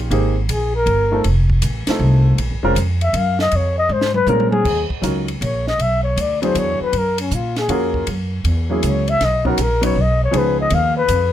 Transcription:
0.10 G#1 A#3 C4 D#4 G4 G#4, ride
0.49 A#1 G#4, hi-hat pedal, ride
0.75 A#4
0.86 G1, ride
1.11 A3 C4 D#4 F4 A4
1.24 F1, ride
1.50 kick
1.62 A1, hi-hat pedal, ride
1.87 A3 C4 D#4 F4 A4, muted upright bass stroke, snare, ride
1.99 C2
2.38 A#1, ride
2.51 G#1
2.63 F1 G#3 C4 C#4 F4 A#4
2.75 F2, hi-hat pedal, ride
3.01 E5, ride
3.13 F#2 F5, ride
3.39 D#5, snare
3.51 F2, ride
3.56 C#5
3.78 D#5
3.89 G#2 C5
4.01 snare
4.14 B4, high tom
4.26 A#2 G#3 C4 C#4 F4 A#4, hi-hat pedal, high tom
4.40 high tom
4.51 G#4, high tom
4.65 D#2, kick, crash
4.90 muted upright bass stroke, kick
5.01 C#2 F#3 C#4 D#4 F4 A#4, hi-hat pedal, ride
5.28 ride
5.41 A#1 C#5, ride
5.67 D#5, snare
5.78 B1 E5, ride
6.03 C#5
6.16 D2, hi-hat pedal, ride
6.21 D5
6.42 F#3 B3 D4 E4 G#4 C5, ride
6.55 E2 C#5, hi-hat pedal, ride
6.80 B4, muted upright bass stroke
6.93 F#2, ride
6.98 A#4
7.18 C#4, ride
7.31 A#2 F4, hi-hat pedal
7.56 G#4, snare, ride
7.68 F2 A#3 C#4 F4 F#4 G#4 A#4, ride
7.94 kick
8.07 F#2, ride
8.44 E2, ride
8.70 F#3 A#3 C#4 E4 G#4
8.83 C#2 C#5, hi-hat pedal, ride
9.08 E5, ride
9.20 B1, snare, ride
9.25 D#5
9.45 F#3 B3 C#4 D#4 F#4 A#4, kick
9.58 A#1 A#4, hi-hat pedal, ride
9.81 F#3 B3 C#4 D#4 B4, ride
9.85 C#5
9.96 B1
10.01 D#5
10.24 C#5
10.31 C#2 F3 B3 C#4 D#4 G#4, ride
10.38 B4
10.61 D#5
10.70 D#2 F5, ride
10.97 B4
11.08 F2, hi-hat pedal, ride

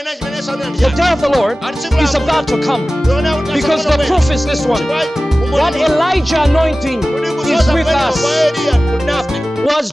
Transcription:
0.20 D3 F3 A3 D4 A4 D5 F5, pandeiro, maracas, surdo
0.36 pandeiro, maracas
0.48 D4 A4 D5 F5, pandeiro
0.61 F3 A3 D4 A4 D5 F5, pandeiro, maracas
0.78 A2, pandeiro, maracas, surdo
0.92 F3 A3 D4 A4 D5 F5, pandeiro, maracas
1.05 D4 A4 D5 F5, pandeiro, maracas
1.19 G3 A#3 D4 A4 D5 F5, pandeiro, maracas
1.35 G2 D4 A#4 D5 G5, pandeiro, maracas, surdo
1.50 pandeiro, maracas
1.61 G3 A#3 D4 A#4 D5 G5, pandeiro
1.75 D4 A#4 D5 G5, pandeiro, maracas
1.91 D3 D4 A#4 D5 G5, pandeiro, maracas, surdo
2.05 G3 A#3 D4 A#4 D5 G5, pandeiro, maracas
2.19 C5, pandeiro
2.32 A#4 D5 G5, pandeiro, maracas
2.47 D3 F3 A3 D4 A4 D5 F5, pandeiro, maracas, surdo
2.62 pandeiro, maracas
2.75 F3 A3 D4 A4 D5 F5, pandeiro
2.88 D4 F4 A4 D5 F5, pandeiro, maracas
3.04 A2, pandeiro, maracas, surdo
3.19 F3 A3 D4 A4 D5 F5, pandeiro, maracas
3.32 D4 G4 A4 D5 F5, pandeiro, maracas
3.45 A4 D5 F5, pandeiro, maracas
3.61 G2 G3 A#3 D4 A#4 D5 G5, pandeiro, maracas, surdo
3.76 pandeiro, maracas
3.89 G3 A#3 D4 A#4 D5 G5, pandeiro, surdo
4.02 D4 A#4 D5 G5, pandeiro, maracas
4.18 D3 D4 A#4 C5 D5 G5, pandeiro, maracas, surdo
4.32 G3 A#3 D4 A#4 D5 G5, pandeiro, maracas
4.46 D5, pandeiro
4.58 E3 A#3 D4 A#4 C5 D5 G5, pandeiro, maracas
4.74 G2 G4 A#4 D5 E5, pandeiro, maracas, surdo
4.89 pandeiro, maracas
5.02 G4 A#4 D5 E5, pandeiro, maracas
5.16 E3 A#3 D4 G4 A#4 D5 E5, pandeiro, maracas
5.31 G2, pandeiro, maracas, surdo
5.46 E3 A#3 D4 A#4 D5 E5, pandeiro, maracas
5.59 G4 A4 A#4 D5 E5, pandeiro
5.72 G3 C4 E4 A#4 D5 E5, pandeiro, maracas
5.88 C3 E4 G4 C5 E5, pandeiro, maracas, surdo
6.02 pandeiro, maracas
6.15 E4 G4 C5 E5, pandeiro, surdo
6.29 G3 C4 E4 G4 C5 E5, pandeiro, maracas
6.45 G2 E4 G4 C5 E5, pandeiro, maracas, surdo
6.60 G3 C4 E4 G4 C5 E5, pandeiro, maracas
6.73 D5, pandeiro
6.86 G4 C5 E5, pandeiro, maracas
7.01 D3 A3 D4 F4 A4 D5 F5, pandeiro, maracas, surdo
7.17 pandeiro, maracas
7.29 D4 A4 D5 F5, pandeiro, maracas
7.43 A3 D4 F4 A4 D5 F5, pandeiro, maracas
7.58 A2 C5, pandeiro, maracas, surdo
7.73 A4 D5 F5, pandeiro, maracas
7.86 A3 D4 F4 A4 D5 F5, pandeiro
7.99 A4 C5 D5 F5, pandeiro, maracas
8.15 A#2 G3 D4 F4 A#4 D5 G5, pandeiro, maracas, surdo
8.31 pandeiro, maracas
8.43 D4 A#4 D5 G5, pandeiro
8.56 G3 D4 F4 G4 A#4 D5 G5, pandeiro, maracas
8.72 F3 D4 A#4 D5 G5, pandeiro, maracas, surdo
8.87 A#4 D5 G5, pandeiro, maracas
8.99 G3 D4 F4 C5, pandeiro, maracas
9.13 A#4 D5 G5, pandeiro, maracas
9.29 A2 G3 C#4 E4 A4 C#5 G5, pandeiro, maracas, surdo
9.43 A4, pandeiro, maracas
9.56 G3 C#4 E4 A4 C#5 G5, pandeiro

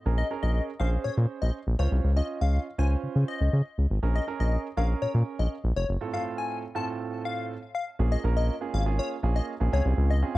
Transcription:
0.06 A#1 C#4 G#4 A#4
0.18 D#5
0.31 C#4 G#4 A#4
0.43 A#1 D#5
0.80 A#1 C#4 G#4 C5 F5
1.04 A#2 C#5
1.17 A#2
1.42 A#1 D#5
1.67 A#1
1.79 C#2 C#4 F4 C5 C#5
1.92 C2
2.04 C#2
2.16 C#4 F4 D#5
2.41 C#2 F5
2.78 C#2 C#4 F4 C5 G#5
3.03 C#3
3.16 C#3
3.28 D#5
3.41 C#2
3.53 C#3
3.78 C#2
3.90 G#1
4.03 A#1 C#4 G#4 A#4
4.15 D#5
4.27 C#4 G#4 A#4
4.40 A#1 D#5
4.77 A#1 C#4 G#4 A#4 F5
5.02 A#2 C#5
5.15 A#2
5.39 A#1 D#5
5.64 A#1
5.76 F1 C#5
5.89 F#1
6.01 A2 C4 F4 A4
6.13 A2 C4 F4 A4 F5
6.38 G#5
6.75 A2 C4 F4 A4 A5
7.25 F5
7.75 F5
7.99 A#1 A#3 C#4 F4 G#4
8.12 D#5
8.24 A#1 A#3 C#4 F4 A#4
8.37 D#5
8.61 A#3 C#4 F4 G#4
8.74 G#1 F5
8.86 A#3 C#4 F4 G#4
8.99 C#5
9.23 A#1 A#3 C#4 F4 G#4
9.36 D#5
9.60 A#1 A#3 C#4 F4 G#4
9.73 C#2 C4 C#4 F4 G#4 C#5
9.85 C2
9.97 C#2
10.10 D#5
10.22 C4 C#4 F4 G#4

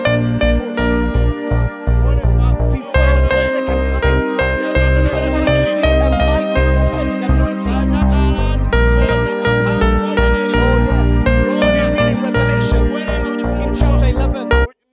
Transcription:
Already playing: G3 A#3 D4
0.05 A#1 D5
0.41 A#1 D5
0.77 A#1 A#4
1.15 A#1
1.51 A#1
1.87 A#1
2.23 A#1
2.60 A#1
2.94 C2 C4 D#4 C5
3.31 C2 C5
3.68 C2
4.02 C2 A#4
4.39 C2 C5
4.75 C2 C5
5.12 C2
5.47 C2 D5
5.83 C2 D#5
6.12 F5
6.20 C2 D#5
6.55 C2 C5
6.93 C2
7.29 C2
7.65 C2
8.02 C2
8.38 G1
8.73 A#1 A#3 D4 A#4
9.02 C5
9.09 A#1 A#4
9.45 A#1 A#4
9.81 A#1 A4
10.17 A#1 A#4
10.54 A#1 A#4
10.90 A#1
11.26 A#1 C5
11.62 A#1 D5
11.98 A#1 D5
12.34 A#1 A#4
12.72 A#1
13.08 A#1
13.44 A#1
13.80 A#1
14.16 A#1
14.51 C2 G3 C4 D#4 A#4

